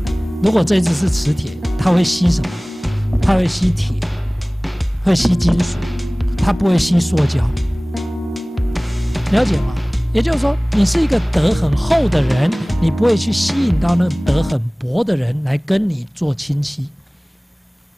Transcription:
0.05 2.40 D#2 medium
0.05 1.59 A#3 medium
0.05 1.60 D#4 medium
0.05 1.61 F#4 medium
0.05 kick loud
0.05 closed hi-hat medium
0.46 closed hi-hat medium
0.86 snare loud
0.86 closed hi-hat medium
1.07 kick medium
1.25 closed hi-hat medium
1.47 closed hi-hat soft
1.63 3.17 A#3 medium
1.63 3.18 D#4 medium
1.63 3.19 F#4 loud
1.63 kick loud
1.63 closed hi-hat medium
1.87 closed hi-hat soft
2.04 closed hi-hat medium
2.26 kick medium
2.44 snare loud
2.44 open hi-hat medium
2.83 3.59 G#1 medium
2.83 snare soft
2.83 closed hi-hat medium
3.21 3.36 A#3 medium
3.21 3.36 B3 medium
3.21 3.37 F#4 medium
3.21 kick loud
3.21 closed hi-hat medium
3.45 snare soft
3.62 5.16 G#1 medium
3.62 closed hi-hat medium
4.02 snare loud
4.02 closed hi-hat medium
4.41 closed hi-hat medium
4.64 snare soft
4.80 kick loud
4.80 closed hi-hat medium
5.18 5.55 A#1 medium
5.18 6.33 A#3 medium
5.18 6.34 B3 medium
5.18 6.35 F4 medium
5.18 closed hi-hat medium
5.42 kick medium
5.58 6.34 F#1 medium
5.58 snare loud
5.58 closed hi-hat medium
5.82 snare medium
5.99 closed hi-hat medium
6.21 kick medium
6.37 7.91 A#3 medium
6.37 7.92 D#4 medium
6.37 7.93 F#4 medium
6.37 kick loud
6.37 closed hi-hat medium
6.77 8.32 D#2 medium
6.77 closed hi-hat medium
7.17 snare loud
7.17 closed hi-hat medium
7.39 kick medium
7.57 kick medium
7.57 closed hi-hat medium
7.94 9.49 A#3 medium
7.94 9.50 D#4 medium
7.94 9.51 F#4 medium
7.94 closed hi-hat medium
8.36 closed hi-hat medium
8.57 kick medium
8.75 9.10 A#1 medium
8.75 snare loud
8.75 open hi-hat medium
9.15 9.90 A#1 medium
9.15 snare medium
9.15 closed hi-hat medium
9.26 snare medium
9.26 closed hi-hat medium
9.37 snare medium
9.37 closed hi-hat medium
9.45 snare medium
9.45 closed hi-hat medium
9.53 9.67 G#3 medium
9.53 9.67 D#4 medium
9.53 9.68 F4 medium
9.53 kick loud
9.53 closed hi-hat medium
9.76 snare soft
9.93 11.48 A#1 medium
9.93 closed hi-hat medium
10.32 snare loud
10.32 closed hi-hat medium
10.72 snare medium
10.72 closed hi-hat medium
10.94 snare medium
10.94 closed hi-hat medium
11.12 snare medium
11.12 closed hi-hat medium
11.33 snare loud
11.33 closed hi-hat medium
11.50 11.70 A#1 medium
11.50 11.64 G#3 medium
11.50 11.65 D#4 medium
11.50 11.65 A#4 medium
11.50 closed hi-hat medium
11.72 12.27 A#1 medium
11.72 11.90 G#3 medium
11.72 11.91 D#4 medium
11.72 11.91 F4 medium
11.72 kick medium
11.90 snare loud
11.90 closed hi-hat medium
12.11 12.65 G#3 medium
12.11 12.65 D#4 medium
12.11 12.66 F4 medium
12.11 snare loud
12.11 closed hi-hat medium
12.30 snare loud
12.30 closed hi-hat medium
12.52 snare medium
12.52 closed hi-hat medium
12.68 14.53 F2 medium
12.68 14.23 G#3 medium
12.68 14.23 C4 medium
12.68 14.24 D#4 medium
12.68 kick loud
12.68 closed hi-hat medium
13.09 closed hi-hat medium
13.49 snare loud
13.49 closed hi-hat medium
13.70 kick medium
13.89 closed hi-hat medium
14.10 closed hi-hat soft
14.26 14.53 G#3 medium
14.26 14.53 C4 medium
14.26 14.53 D#4 medium
14.26 kick loud
14.26 closed hi-hat medium

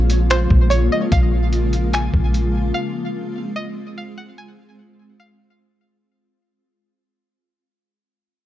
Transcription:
0.00 0.47 A#1 loud
0.00 2.72 C#3 medium
0.00 2.72 F3 medium
0.00 2.72 G#3 medium
0.00 2.72 A#3 medium
0.00 5.98 F4 medium
0.00 0.27 C#5 loud
0.10 closed hi-hat medium
0.30 0.69 C5 medium
0.30 finger snap loud
0.30 closed hi-hat medium
0.50 0.90 A#1 loud
0.50 kick medium
0.70 0.90 C#5 medium
0.70 closed hi-hat medium
0.92 1.11 D#5 medium
1.12 2.10 A#1 loud
1.12 1.90 F5 loud
1.12 kick loud
1.12 closed hi-hat medium
1.53 closed hi-hat medium
1.73 closed hi-hat medium
1.93 2.32 G#5 medium
1.93 finger snap loud
1.93 closed hi-hat medium
2.14 2.72 A#1 loud
2.14 kick medium
2.34 closed hi-hat medium
2.74 5.98 G#3 medium
2.74 5.98 C4 medium
2.74 3.52 F5 loud
3.56 3.95 D#5 loud
3.98 4.17 F5 medium
4.18 4.37 F#5 loud
4.38 5.16 G#5 loud
5.20 5.58 F5 loud

